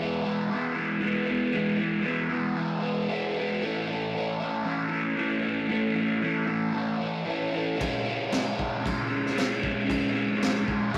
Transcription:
0.00 0.27 E3 medium
0.00 0.25 G#3 medium
0.00 0.24 B3 medium
0.00 0.22 E4 medium
0.22 0.51 G#3 medium
0.22 0.53 B3 loud
0.22 0.54 E4 medium
0.28 0.49 E3 medium
0.50 1.00 E3 medium
0.50 0.78 G#3 medium
0.54 0.75 B3 medium
0.54 0.74 E4 medium
0.74 1.03 B3 medium
0.74 1.05 E4 medium
0.79 1.01 G#3 medium
1.00 1.52 E3 loud
1.00 1.31 G#3 loud
1.00 1.29 B3 loud
1.05 1.26 E4 loud
1.26 1.55 B3 medium
1.26 1.57 E4 medium
1.32 1.53 G#3 medium
1.53 2.02 E3 loud
1.53 1.81 G#3 loud
1.53 1.78 B3 medium
1.57 1.77 E4 loud
1.78 2.05 B3 medium
1.78 2.07 E4 medium
1.82 2.03 G#3 medium
2.02 2.33 E3 medium
2.02 2.31 G#3 medium
2.02 2.30 B3 medium
2.08 2.29 E4 medium
2.29 2.55 G#3 medium
2.29 2.56 B3 medium
2.29 2.59 E4 medium
2.34 2.55 E3 medium
2.55 3.08 E3 medium
2.55 2.84 G#3 medium
2.55 2.82 B3 medium
2.60 2.80 E4 medium
2.80 3.10 B3 medium
2.80 3.12 E4 medium
2.85 3.08 G#3 medium
3.08 3.62 E3 loud
3.08 3.39 G#3 loud
3.08 3.36 B3 loud
3.13 3.34 E4 loud
3.34 3.62 B3 medium
3.34 3.66 E4 medium
3.40 3.63 G#3 medium
3.61 4.45 A2 loud
3.61 4.14 E3 medium
3.61 3.93 A3 loud
3.65 3.91 C#4 loud
3.65 3.87 E4 loud
3.87 4.17 C#4 medium
3.87 4.19 E4 medium
3.94 4.15 A3 medium
4.14 4.44 E3 medium
4.14 4.42 A3 medium
4.14 4.41 C#4 medium
4.19 4.40 E4 medium
4.40 4.64 A3 medium
4.40 4.66 C#4 medium
4.40 4.68 E4 loud
4.44 4.96 A2 medium
4.44 4.63 E3 medium
4.64 5.17 E3 medium
4.64 4.93 A3 medium
4.64 4.91 C#4 medium
4.68 4.88 E4 medium
4.89 5.19 C#4 medium
4.89 5.20 E4 medium
4.94 5.17 A3 medium
5.16 5.66 A2 loud
5.16 5.69 E3 loud
5.16 5.46 A3 loud
5.20 5.44 C#4 loud
5.20 5.41 E4 loud
5.41 5.71 C#4 medium
5.41 5.73 E4 medium
5.47 5.70 A3 medium
5.68 6.22 A2 loud
5.68 6.20 E3 medium
5.68 5.99 A3 loud
5.68 5.97 C#4 loud
5.74 5.94 E4 loud
5.95 6.24 C#4 medium
5.95 6.26 E4 medium
6.01 6.22 A3 medium
6.21 6.49 E3 medium
6.21 6.47 A3 medium
6.25 6.47 C#4 medium
6.25 6.46 E4 medium
6.46 6.73 E3 medium
6.46 6.72 A3 medium
6.46 6.76 C#4 medium
6.46 6.77 E4 medium
6.51 7.03 A2 medium
6.73 7.26 E3 medium
6.73 7.01 A3 medium
6.73 7.01 C#4 medium
6.78 6.98 E4 medium
6.98 7.28 C#4 medium
6.98 7.30 E4 medium
7.03 7.26 A3 medium
7.24 7.77 A2 loud
7.24 7.77 E3 loud
7.24 7.57 A3 loud
7.29 7.56 C#4 loud
7.29 7.53 E4 loud
7.53 7.80 C#4 medium
7.53 7.82 E4 medium
7.58 7.79 A3 medium
7.77 8.28 C#3 loud
7.77 8.10 G#3 medium
7.77 8.07 C#4 loud
7.77 kick loud
7.77 crash medium
7.82 8.04 E4 loud
8.05 8.32 C#4 medium
8.05 8.34 E4 medium
8.10 8.31 G#3 medium
8.29 8.58 C#3 medium
8.29 8.56 G#3 medium
8.29 8.56 C#4 medium
8.29 snare loud
8.29 crash medium
8.34 8.53 E4 medium
8.53 8.83 G#3 medium
8.53 8.85 C#4 medium
8.53 8.86 E4 medium
8.59 8.80 C#3 medium
8.59 kick medium
8.81 9.31 C#3 medium
8.81 9.11 G#3 medium
8.85 9.10 C#4 medium
8.85 9.07 E4 medium
8.85 kick loud
8.85 crash medium
9.07 9.34 C#4 medium
9.07 9.37 E4 medium
9.12 9.32 G#3 medium
9.25 snare soft
9.32 9.83 C#3 medium
9.32 9.61 G#3 loud
9.32 9.61 C#4 loud
9.37 9.58 E4 loud
9.37 snare loud
9.37 crash medium
9.58 9.87 C#4 medium
9.58 9.89 E4 medium
9.63 9.85 G#3 medium
9.63 kick medium
9.84 10.34 C#3 medium
9.84 10.14 G#3 loud
9.84 10.13 C#4 loud
9.89 10.10 E4 loud
9.89 kick loud
9.89 crash medium
10.10 10.38 C#4 medium
10.10 10.40 E4 medium
10.15 10.36 G#3 medium
10.35 10.66 C#3 medium
10.35 10.65 G#3 medium
10.35 10.64 C#4 medium
10.40 10.62 E4 medium
10.40 snare loud
10.40 crash medium
10.63 10.90 G#3 medium
10.63 10.92 C#4 medium
10.63 10.94 E4 loud
10.68 10.89 C#3 medium
10.68 kick medium
10.90 10.97 C#3 medium
10.90 10.97 G#3 medium
10.90 10.97 C#4 medium
10.94 10.97 E4 medium

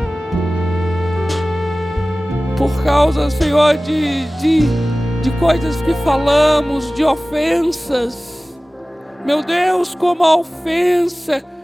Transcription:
0.00 0.30 E2 medium
0.00 0.33 D#3 soft
0.00 4.42 D#3 medium
0.00 0.29 A#3 medium
0.00 0.33 A#3 medium
0.00 0.30 C4 medium
0.00 0.32 C4 soft
0.00 0.29 D4 medium
0.00 0.33 D4 soft
0.00 0.30 G4 medium
0.00 0.34 G4 soft
0.06 3.43 A4 medium
0.32 1.91 F2 medium
0.32 4.59 F3 soft
0.32 4.60 A3 soft
0.32 4.42 C4 medium
0.32 4.60 D#4 soft
0.32 4.60 F#4 soft
0.32 4.42 A4 medium
0.32 brush sweep soft
1.29 snare soft
1.29 hi-hat pedal soft
1.96 2.29 F#2 medium
2.29 3.36 C2 medium
2.29 4.58 C4 soft
2.29 4.60 F4 soft
2.29 brush sweep soft
2.89 3.21 A4 soft
3.15 3.53 C5 soft
3.40 4.55 F2 medium
3.40 3.94 D5 soft
3.40 snare soft
3.40 hi-hat pedal soft
3.74 4.22 D#5 soft
4.06 4.40 F5 soft
4.33 4.74 F#5 soft
4.58 8.47 A#1 medium
4.58 8.49 A#2 soft
4.58 8.47 D3 medium
4.58 8.50 A#3 soft
4.58 8.48 A#3 medium
4.58 8.51 C4 medium
4.58 8.47 C4 medium
4.58 8.52 D4 soft
4.58 8.47 F4 medium
4.58 8.48 A#4 medium
4.58 8.52 A#4 medium
4.58 kick soft
4.58 ride soft
4.64 8.51 A#4 medium
5.43 cymbal swell soft
5.84 9.72 C5 soft
5.92 9.79 F5 soft
6.01 9.88 A5 soft
6.10 9.97 C6 soft
6.20 10.07 F6 soft
6.30 10.17 A6 soft
6.42 10.30 C7 soft

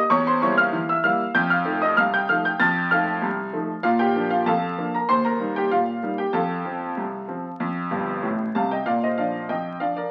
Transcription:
0.00 0.11 D#5 medium
0.00 0.11 D#6 loud
0.10 0.37 E2 loud
0.10 0.26 C#5 loud
0.10 0.26 C#6 loud
0.27 0.42 C5 medium
0.27 0.43 C6 medium
0.42 0.59 G3 medium
0.42 0.59 A#3 medium
0.42 0.60 E4 medium
0.42 0.57 C#5 medium
0.42 0.58 C#6 loud
0.58 0.87 F5 medium
0.58 0.89 F6 loud
0.73 0.99 E3 medium
0.89 1.04 E5 medium
0.89 1.05 E6 medium
1.04 1.21 G3 medium
1.04 1.22 A#3 soft
1.04 1.22 E4 medium
1.04 1.34 F5 medium
1.04 1.35 F6 loud
1.35 1.62 F2 loud
1.35 1.50 G5 medium
1.35 1.51 G6 loud
1.50 1.80 F5 medium
1.50 1.82 F6 loud
1.65 1.82 F3 medium
1.65 1.83 A3 medium
1.65 1.83 D#4 medium
1.82 1.97 D#5 medium
1.82 1.98 D#6 loud
1.97 2.24 C2 medium
1.97 2.13 F5 medium
1.97 2.13 F6 loud
2.14 2.28 G5 medium
2.14 2.29 G6 loud
2.29 2.46 F3 medium
2.29 2.46 A3 soft
2.29 2.47 D#4 soft
2.29 2.44 F5 medium
2.29 2.45 F6 loud
2.45 2.60 G5 medium
2.45 2.60 G6 medium
2.60 2.86 F2 medium
2.60 2.89 A5 medium
2.60 2.89 F6 medium
2.60 2.91 A6 loud
2.91 3.08 F3 medium
2.91 3.08 A3 soft
2.91 3.09 D#4 medium
2.91 3.21 F5 medium
2.91 3.22 F6 loud
3.22 3.49 C2 medium
3.53 3.70 F3 soft
3.53 3.71 A3 soft
3.53 3.71 D#4 medium
3.83 4.10 A#2 medium
3.83 3.99 F4 medium
3.83 4.00 F5 loud
3.99 4.29 G4 medium
3.99 4.31 G5 medium
4.15 4.33 F3 soft
4.15 4.33 A#3 soft
4.15 4.33 D4 medium
4.30 4.46 F4 medium
4.30 4.46 F5 medium
4.46 4.73 F2 medium
4.46 4.91 A4 medium
4.46 4.91 F5 medium
4.46 4.93 A5 loud
4.78 4.95 F3 soft
4.78 4.95 A#3 soft
4.78 4.96 D4 soft
4.95 5.09 A#4 medium
4.95 5.10 A#5 medium
5.09 5.36 D#2 medium
5.09 5.24 C5 medium
5.09 5.25 C6 loud
5.25 5.55 A#4 medium
5.25 5.56 A#5 medium
5.39 5.57 G3 soft
5.39 5.58 A#3 soft
5.39 5.58 D#4 medium
5.56 5.72 G4 medium
5.56 5.72 G5 medium
5.71 5.98 A#2 medium
5.71 6.16 F4 medium
5.71 6.19 F5 medium
6.03 6.20 G3 soft
6.03 6.21 A#3 soft
6.03 6.21 D#4 medium
6.18 6.34 G4 medium
6.18 6.34 G5 medium
6.33 6.61 F2 medium
6.33 8.51 A4 medium
6.33 8.51 F5 medium
6.33 8.53 A5 medium
6.65 6.82 F3 soft
6.65 6.83 C4 soft
6.97 7.24 C2 medium
7.28 7.46 F3 soft
7.28 7.46 C4 soft
7.60 7.87 F2 medium
7.91 8.15 G1 medium
7.91 8.15 G2 medium
8.23 8.47 A1 medium
8.23 8.47 A2 medium
8.55 8.79 C2 medium
8.55 8.79 C3 medium
8.55 8.71 F5 medium
8.55 8.71 A5 medium
8.71 8.87 D#5 medium
8.71 8.87 G5 medium
8.86 9.13 A#2 medium
8.86 9.02 D5 medium
8.86 9.02 F5 medium
9.04 9.19 C5 soft
9.04 9.19 D#5 medium
9.18 9.35 F3 soft
9.18 9.36 D4 soft
9.18 9.48 D5 medium
9.18 9.49 F5 medium
9.49 9.76 F2 soft
9.49 9.79 D#5 medium
9.49 9.81 G5 medium
9.80 9.98 F3 soft
9.80 9.98 D4 soft
9.80 9.95 D5 medium
9.80 9.96 F5 medium
9.97 10.11 A#4 soft
9.97 10.11 D5 medium

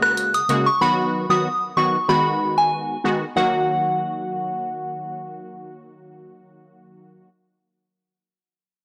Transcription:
0.00 0.42 C#3 medium
0.00 0.42 G#3 medium
0.00 0.42 A#3 medium
0.00 0.42 F#4 loud
0.00 0.16 F#6 medium
0.00 cross-stick loud
0.17 closed hi-hat medium
0.34 0.48 D#6 medium
0.34 closed hi-hat medium
0.49 0.69 C#3 medium
0.49 0.69 G#3 medium
0.49 0.69 A#3 medium
0.49 0.69 F#4 medium
0.49 closed hi-hat medium
0.66 0.80 C#6 medium
0.81 1.26 D#3 loud
0.81 1.26 F#3 medium
0.81 1.26 B3 medium
0.81 1.26 F#4 loud
0.81 0.96 B5 loud
1.29 1.48 D#3 medium
1.29 1.48 F#3 medium
1.29 1.48 B3 medium
1.29 1.48 F#4 medium
1.29 1.43 D#6 medium
1.77 1.97 D#3 medium
1.77 1.97 F#3 medium
1.77 1.97 B3 medium
1.77 1.97 F#4 medium
1.77 1.92 C#6 medium
2.08 2.97 D#3 medium
2.08 2.97 G#3 medium
2.08 2.97 B3 medium
2.08 2.97 F#4 loud
2.08 2.24 B5 medium
2.58 2.71 G#5 medium
3.04 3.24 D#3 medium
3.04 3.24 G#3 medium
3.04 3.24 B3 medium
3.04 3.25 F#4 medium
3.36 7.28 D#3 medium
3.36 7.29 F#3 medium
3.36 7.29 A#3 medium
3.36 7.29 F#4 loud
3.36 5.24 F#5 medium

